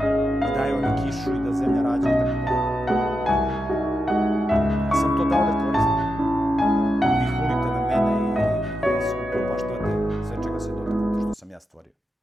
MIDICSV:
0, 0, Header, 1, 2, 480
1, 0, Start_track
1, 0, Key_signature, 4, "major"
1, 0, Tempo, 816327
1, 1222, Time_signature, 6, 3, 24, 8
1, 2649, Tempo, 841515
1, 4089, Tempo, 909091
1, 5049, Tempo, 996678
1, 6249, End_track
2, 0, Start_track
2, 0, Title_t, "Grand piano"
2, 0, Program_c, 0, 0
2, 0, Control_c, 0, 64, 127
2, 0, Note_on_c, 0, 32, 41
2, 0, Note_on_c, 0, 77, 64
2, 1, Note_on_c, 0, 75, 66
2, 14, Note_on_c, 0, 61, 35
2, 15, Note_on_c, 0, 68, 36
2, 234, Note_off_c, 0, 61, 0
2, 234, Note_off_c, 0, 68, 0
2, 244, Note_off_c, 0, 77, 0
2, 244, Note_on_c, 0, 77, 67
2, 251, Note_off_c, 0, 75, 0
2, 257, Note_on_c, 0, 59, 34
2, 261, Note_on_c, 0, 61, 35
2, 264, Note_on_c, 0, 68, 36
2, 474, Note_off_c, 0, 59, 0
2, 476, Note_off_c, 0, 61, 0
2, 477, Note_off_c, 0, 68, 0
2, 489, Note_on_c, 0, 78, 55
2, 491, Note_off_c, 0, 77, 0
2, 503, Note_on_c, 0, 33, 45
2, 506, Control_c, 0, 64, 0
2, 508, Note_off_c, 0, 32, 0
2, 614, Control_c, 0, 64, 127
2, 732, Note_off_c, 0, 33, 0
2, 742, Note_on_c, 0, 61, 36
2, 745, Note_on_c, 0, 66, 38
2, 957, Note_off_c, 0, 61, 0
2, 958, Note_off_c, 0, 66, 0
2, 974, Note_off_c, 0, 78, 0
2, 979, Note_on_c, 0, 57, 35
2, 983, Note_on_c, 0, 61, 34
2, 985, Note_on_c, 0, 66, 34
2, 1191, Note_on_c, 0, 35, 43
2, 1199, Note_off_c, 0, 57, 0
2, 1201, Note_off_c, 0, 61, 0
2, 1202, Note_off_c, 0, 66, 0
2, 1209, Note_on_c, 0, 75, 68
2, 1231, Control_c, 0, 64, 0
2, 1315, Control_c, 0, 64, 127
2, 1440, Note_off_c, 0, 35, 0
2, 1451, Note_on_c, 0, 81, 72
2, 1457, Note_off_c, 0, 75, 0
2, 1470, Note_on_c, 0, 59, 35
2, 1472, Note_on_c, 0, 66, 38
2, 1678, Note_off_c, 0, 59, 0
2, 1679, Note_off_c, 0, 66, 0
2, 1690, Note_on_c, 0, 78, 63
2, 1692, Note_off_c, 0, 81, 0
2, 1704, Note_on_c, 0, 57, 39
2, 1706, Note_on_c, 0, 59, 35
2, 1710, Note_on_c, 0, 66, 36
2, 1910, Note_off_c, 0, 57, 0
2, 1911, Note_off_c, 0, 59, 0
2, 1913, Note_off_c, 0, 66, 0
2, 1918, Note_on_c, 0, 80, 71
2, 1926, Note_off_c, 0, 78, 0
2, 1932, Note_on_c, 0, 36, 44
2, 1938, Control_c, 0, 64, 0
2, 2034, Control_c, 0, 64, 127
2, 2160, Note_off_c, 0, 36, 0
2, 2173, Note_on_c, 0, 63, 38
2, 2173, Note_on_c, 0, 66, 41
2, 2386, Note_off_c, 0, 66, 0
2, 2387, Note_off_c, 0, 63, 0
2, 2397, Note_on_c, 0, 78, 64
2, 2400, Note_off_c, 0, 80, 0
2, 2407, Note_on_c, 0, 56, 36
2, 2412, Note_on_c, 0, 66, 37
2, 2413, Note_on_c, 0, 63, 36
2, 2626, Note_off_c, 0, 56, 0
2, 2628, Note_off_c, 0, 66, 0
2, 2629, Note_off_c, 0, 63, 0
2, 2640, Note_on_c, 0, 76, 67
2, 2644, Note_off_c, 0, 78, 0
2, 2654, Note_on_c, 0, 37, 47
2, 2659, Control_c, 0, 64, 0
2, 2746, Control_c, 0, 64, 127
2, 2881, Note_on_c, 0, 85, 71
2, 2883, Note_off_c, 0, 37, 0
2, 2883, Note_off_c, 0, 76, 0
2, 2894, Note_on_c, 0, 61, 40
2, 2894, Note_on_c, 0, 64, 43
2, 3108, Note_off_c, 0, 61, 0
2, 3109, Note_off_c, 0, 64, 0
2, 3116, Note_on_c, 0, 80, 74
2, 3125, Note_off_c, 0, 85, 0
2, 3127, Note_on_c, 0, 56, 35
2, 3131, Note_on_c, 0, 61, 37
2, 3133, Note_on_c, 0, 64, 41
2, 3345, Note_off_c, 0, 56, 0
2, 3347, Note_off_c, 0, 61, 0
2, 3347, Note_off_c, 0, 64, 0
2, 3355, Note_on_c, 0, 81, 79
2, 3362, Note_off_c, 0, 80, 0
2, 3370, Note_on_c, 0, 33, 50
2, 3376, Control_c, 0, 64, 0
2, 3475, Control_c, 0, 64, 127
2, 3600, Note_off_c, 0, 33, 0
2, 3610, Note_on_c, 0, 61, 37
2, 3611, Note_on_c, 0, 64, 37
2, 3824, Note_off_c, 0, 61, 0
2, 3824, Note_off_c, 0, 64, 0
2, 3835, Note_on_c, 0, 80, 71
2, 3838, Note_off_c, 0, 81, 0
2, 3851, Note_on_c, 0, 56, 32
2, 3853, Note_on_c, 0, 61, 35
2, 3855, Note_on_c, 0, 64, 35
2, 4070, Note_off_c, 0, 56, 0
2, 4070, Note_off_c, 0, 61, 0
2, 4072, Note_off_c, 0, 64, 0
2, 4082, Note_on_c, 0, 78, 82
2, 4085, Note_off_c, 0, 80, 0
2, 4094, Note_on_c, 0, 35, 50
2, 4098, Control_c, 0, 64, 0
2, 4194, Control_c, 0, 64, 127
2, 4318, Note_off_c, 0, 35, 0
2, 4331, Note_on_c, 0, 59, 34
2, 4333, Note_on_c, 0, 64, 37
2, 4544, Note_off_c, 0, 59, 0
2, 4544, Note_off_c, 0, 64, 0
2, 4556, Note_on_c, 0, 76, 56
2, 4557, Note_off_c, 0, 78, 0
2, 4569, Note_on_c, 0, 56, 33
2, 4570, Note_on_c, 0, 59, 36
2, 4575, Note_on_c, 0, 64, 36
2, 4785, Note_off_c, 0, 56, 0
2, 4785, Note_off_c, 0, 59, 0
2, 4788, Note_off_c, 0, 64, 0
2, 4791, Note_on_c, 0, 75, 63
2, 4799, Note_off_c, 0, 76, 0
2, 4804, Note_on_c, 0, 33, 44
2, 4812, Control_c, 0, 64, 0
2, 4921, Control_c, 0, 64, 127
2, 5039, Note_on_c, 0, 73, 60
2, 5043, Note_off_c, 0, 33, 0
2, 5044, Note_off_c, 0, 75, 0
2, 5052, Note_on_c, 0, 59, 33
2, 5055, Note_on_c, 0, 66, 33
2, 5268, Note_off_c, 0, 59, 0
2, 5270, Note_off_c, 0, 66, 0
2, 5277, Note_on_c, 0, 71, 54
2, 5282, Note_off_c, 0, 73, 0
2, 5286, Note_on_c, 0, 54, 30
2, 5291, Note_on_c, 0, 59, 30
2, 5292, Note_on_c, 0, 66, 30
2, 5507, Note_on_c, 0, 32, 43
2, 5515, Note_off_c, 0, 54, 0
2, 5517, Note_off_c, 0, 59, 0
2, 5518, Note_off_c, 0, 66, 0
2, 5524, Note_on_c, 0, 68, 48
2, 5530, Note_off_c, 0, 71, 0
2, 5543, Control_c, 0, 64, 0
2, 5641, Control_c, 0, 64, 127
2, 5759, Note_off_c, 0, 32, 0
2, 5780, Note_on_c, 0, 59, 30
2, 5783, Note_on_c, 0, 64, 33
2, 5998, Note_off_c, 0, 59, 0
2, 5999, Note_off_c, 0, 64, 0
2, 6018, Note_on_c, 0, 56, 29
2, 6018, Note_on_c, 0, 59, 32
2, 6022, Note_on_c, 0, 64, 34
2, 6230, Note_off_c, 0, 56, 0
2, 6230, Note_off_c, 0, 59, 0
2, 6232, Note_off_c, 0, 64, 0
2, 6244, Note_off_c, 0, 68, 0
2, 6249, End_track
0, 0, End_of_file